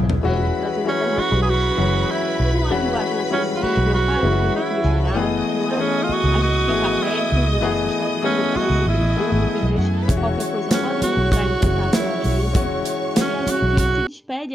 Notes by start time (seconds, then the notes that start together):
Already playing: B1 E3 B3 C#4 G#4
0.10 floor tom
0.23 E1 E3 G#3 C#4 F#4 B4 B5
0.85 E3 G#3 C#4 F#4
1.18 F#4, muted fingered electric bass stroke
1.32 B1
1.42 G#4
1.50 F#4
1.77 F#1 E3 F#3 C#4 F#4
1.84 G#3
2.11 E4
2.40 B1
2.70 E1 E3 G#3 C#4 F#4
3.30 E3 G3 C#4 F#4
3.37 G#3
3.56 F4
3.63 F#4, muted fingered electric bass stroke
3.77 B1
3.94 F#4
4.22 F#1 E3 G#3 C#4 E4
4.32 F#4
4.56 E4
4.83 C#2 G#4 G#5
4.92 A4 A5
5.00 B4 B5
5.07 C#5 C#6
5.14 F#1 E3 A3 B3 G#4 D#5 D#6
5.71 C4
5.77 E3 A3 B3 C#4 G#4
6.03 F4
6.09 F#4, muted fingered electric bass stroke
6.24 C#2
6.43 F#4
6.68 G#1 E3 A3 B3 G#4
7.03 E4
7.32 C#2
7.61 F#1 E3 A3 B3 G#4
8.23 E3 A3 B3 C#4 G#4
8.56 F#4, muted fingered electric bass stroke
8.70 C#2
8.86 G#1 E4
9.01 A1
9.16 E3 A3 B3 G#4
9.32 G#1
9.47 muted fingered electric bass stroke
9.63 B1
9.77 F#2 F#4 F#5
9.85 G#4 G#5
9.93 A4 A5
10.01 B4 B5
10.08 E1 E3 G#3 C#4 E4 C#5 C#6, kick, closed hi-hat, muted conga
10.17 F#4
10.39 closed hi-hat, muted conga
10.69 E3 G3 C#4 F#4, snare, closed hi-hat, high conga
10.73 G#3 C#4
11.02 F#4, muted fingered electric bass stroke, closed hi-hat, muted conga
11.17 B1
11.31 F#4, kick, closed hi-hat
11.61 F#1 E3 G#3 C#4 F#4, kick, closed hi-hat, muted conga, low conga
11.93 E4, snare, closed hi-hat, high conga
12.24 B1, open hi-hat, high conga
12.53 E1 E3 G#3 C#4 F#4, kick, closed hi-hat, muted conga
12.85 closed hi-hat
13.14 E3 G#3 C#4 F#4, snare, closed hi-hat, high conga
13.20 C#4
13.47 F#4, muted fingered electric bass stroke, closed hi-hat, muted conga
13.62 B1
13.77 F#4, kick, closed hi-hat